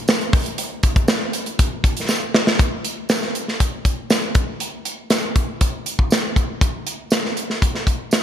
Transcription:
0.08 snare, tambourine
0.21 closed hi-hat
0.33 kick, open hi-hat
0.46 closed hi-hat
0.58 closed hi-hat
0.83 kick, closed hi-hat
0.96 kick, closed hi-hat
1.08 snare, tambourine
1.33 closed hi-hat
1.46 closed hi-hat
1.59 kick, closed hi-hat
1.84 kick, closed hi-hat
1.97 closed hi-hat
2.08 snare, tambourine
2.34 snare
2.47 snare
2.59 kick, closed hi-hat
2.85 closed hi-hat
3.09 snare, closed hi-hat, tambourine
3.23 snare
3.35 closed hi-hat
3.48 snare
3.60 kick, closed hi-hat
3.85 kick, closed hi-hat
4.10 snare, closed hi-hat, tambourine
4.35 kick, closed hi-hat
4.60 closed hi-hat
4.85 closed hi-hat
5.10 snare, closed hi-hat, tambourine
5.36 kick, closed hi-hat
5.61 kick, closed hi-hat
5.86 closed hi-hat
5.99 kick
6.10 snare, closed hi-hat, tambourine
6.36 kick, closed hi-hat
6.61 kick, closed hi-hat
6.87 closed hi-hat
7.10 snare, closed hi-hat, tambourine
7.25 snare
7.37 closed hi-hat
7.50 snare
7.62 kick, closed hi-hat
7.75 snare
7.87 kick, closed hi-hat
8.11 snare, closed hi-hat, tambourine

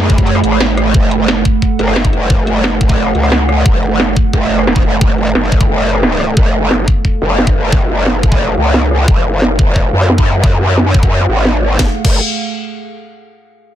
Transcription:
Already playing: F#2 A3 G#4 B5
0.01 cross-stick
0.10 kick, closed hi-hat
0.18 kick
0.27 closed hi-hat
0.35 cross-stick
0.44 G#1, closed hi-hat
0.52 cross-stick
0.61 snare, closed hi-hat
0.77 cross-stick, closed hi-hat
0.94 F#1 A4 F#5, kick, closed hi-hat
1.11 closed hi-hat
1.28 snare, closed hi-hat
1.37 cross-stick
1.45 kick, closed hi-hat
1.62 kick, closed hi-hat
1.79 F#1, closed hi-hat
1.88 cross-stick
1.96 snare, closed hi-hat
2.05 kick
2.13 closed hi-hat
2.30 kick, closed hi-hat
2.47 closed hi-hat
2.64 snare, closed hi-hat
2.81 kick, closed hi-hat
2.89 kick
2.98 closed hi-hat
3.06 cross-stick
3.15 C#2, closed hi-hat
3.23 cross-stick
3.32 snare, closed hi-hat
3.49 cross-stick, closed hi-hat
3.66 F#1, kick, closed hi-hat
3.83 closed hi-hat
4.00 snare, closed hi-hat
4.08 cross-stick
4.17 kick, closed hi-hat
4.33 F#1, kick, closed hi-hat
4.50 closed hi-hat
4.59 cross-stick
4.67 snare, closed hi-hat
4.76 kick
4.84 F#1, closed hi-hat
5.01 kick, closed hi-hat
5.18 closed hi-hat
5.35 F#1, snare, closed hi-hat
5.52 kick
5.61 kick
5.69 closed hi-hat
5.78 cross-stick
5.86 closed hi-hat
5.95 cross-stick
6.03 snare, closed hi-hat
6.20 cross-stick, closed hi-hat
6.37 F#1 F5, kick, closed hi-hat
6.54 closed hi-hat
6.71 snare, closed hi-hat
6.79 cross-stick
6.88 kick
7.05 kick, closed hi-hat
7.22 F#1, closed hi-hat
7.30 cross-stick
7.39 snare
7.47 kick
7.56 closed hi-hat
7.72 kick
7.89 closed hi-hat
8.06 snare
8.23 kick
8.32 kick
8.49 cross-stick
8.57 C#2, closed hi-hat
8.66 cross-stick
8.74 snare
8.91 cross-stick, closed hi-hat
9.08 F#1, kick
9.25 closed hi-hat
9.42 snare
9.51 cross-stick
9.59 F#1, kick
9.76 kick
9.93 F#2, closed hi-hat
10.01 cross-stick
10.10 snare
10.18 kick
10.44 kick
10.78 snare
10.86 cross-stick
10.94 kick
11.03 kick
11.20 cross-stick
11.28 G#1
11.37 cross-stick
11.45 snare
11.62 cross-stick
11.79 F#1, kick, snare
12.05 F#1, kick, crash

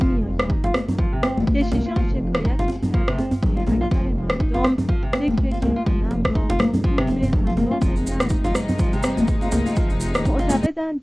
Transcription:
0.00 F1 F3, kick, muted conga, high conga
0.39 D#1, cross-stick, muted conga, high conga
0.50 D#4, kick
0.64 F1 F4, djembe slap
0.74 cross-stick, muted conga, djembe tone
0.88 djembe bass, low conga
0.98 F3, kick
1.12 C3
1.23 C4, cross-stick, muted conga, djembe tone
1.37 F1, high conga
1.47 kick, high conga
1.61 F4, muted conga, djembe tone
1.72 C2 A#3, djembe slap, djembe tone, high conga
1.86 F4
1.96 F3, kick, muted conga, high conga
2.10 F1
2.35 D#1, cross-stick, muted conga, high conga
2.45 D#4, kick
2.59 F1 F4, djembe slap
2.68 muted conga, djembe tone, high conga
2.82 djembe bass, low conga
2.94 F3, kick
3.08 C3, cross-stick
3.18 C4, muted conga, djembe tone
3.31 djembe bass
3.42 kick, low conga
3.56 F4, muted conga
3.67 A#1 A#3, high conga, djembe tone
3.81 F4
3.91 F1 F3, kick, muted conga, high conga
4.30 D#1, cross-stick, muted conga, high conga
4.40 D#4, kick
4.54 F1 F4, djembe slap
4.64 cross-stick, muted conga, djembe tone
4.78 low conga, djembe bass
4.89 F3, kick
5.03 C3
5.13 C4, cross-stick, muted conga, djembe tone
5.27 F1, high conga
5.38 kick, high conga
5.51 F4, muted conga, djembe tone
5.62 C2 A#3, djembe slap, djembe tone, high conga
5.76 F4
5.86 F3, kick, muted conga, high conga
6.00 F1
6.11 djembe slap
6.25 D#1, kick, cross-stick, muted conga, high conga
6.35 D#4, kick
6.49 F1 F4, djembe slap
6.59 cross-stick, muted conga, djembe tone, high conga, low conga
6.74 djembe bass, low conga
6.84 F3, kick
6.98 C3, cross-stick
7.07 F1 C4, muted conga, djembe tone
7.23 djembe bass
7.33 kick, low conga
7.47 F4, muted conga
7.57 A#3, djembe tone, high conga
7.71 F4
7.81 F1 C3 F3 G#3 D#4, kick, muted conga, high conga, maracas
7.96 maracas
8.07 maracas
8.20 D#1, cross-stick, muted conga, high conga, maracas
8.29 D#4, kick, maracas
8.44 F1 F4, djembe slap, maracas
8.54 cross-stick, muted conga, djembe tone, maracas
8.68 djembe bass, low conga, maracas
8.79 F3, kick, maracas
8.93 C3, maracas
9.03 C4, cross-stick, muted conga, djembe tone, maracas
9.17 F1, high conga, maracas
9.28 kick, maracas
9.41 F4, muted conga, djembe tone, maracas
9.52 C2 A#3, djembe slap, high conga, djembe tone, maracas
9.66 F4, maracas
9.76 F3, kick, muted conga, high conga, maracas
9.90 F1, maracas
10.00 maracas
10.14 D#1, cross-stick, muted conga, high conga, maracas
10.25 D#4, kick, maracas
10.39 F1 F4, djembe slap, maracas
10.50 muted conga, high conga, djembe tone, maracas
10.63 maracas

